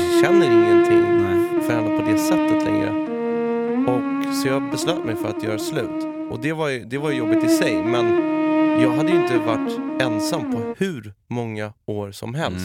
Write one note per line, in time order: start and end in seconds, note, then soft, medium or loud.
0.00 1.59 F4 loud
1.57 3.08 D#4 medium
3.07 3.69 A#3 medium
3.67 4.73 C#4 medium
4.71 4.83 D#4 medium
4.81 4.90 F4 medium
4.88 4.98 D#4 medium
4.97 5.06 F4 medium
5.04 5.15 D#4 medium
5.13 5.21 F4 medium
5.20 5.29 D#4 medium
5.27 5.38 F4 medium
5.37 5.47 D#4 medium
5.46 5.55 F4 medium
5.53 5.62 D#4 medium
5.60 5.69 F4 medium
5.67 5.77 D#4 medium
5.75 5.85 F4 medium
5.84 6.26 D#4 medium
6.99 7.88 D#4 medium
7.87 8.20 F4 medium
8.18 9.13 D#4 medium
9.11 9.37 F4 medium
9.36 9.54 D#4 medium
9.53 9.67 C#4 medium
9.66 9.79 A#3 medium
9.77 9.90 C#4 medium
9.89 10.39 D#4 medium
10.37 10.74 A#3 medium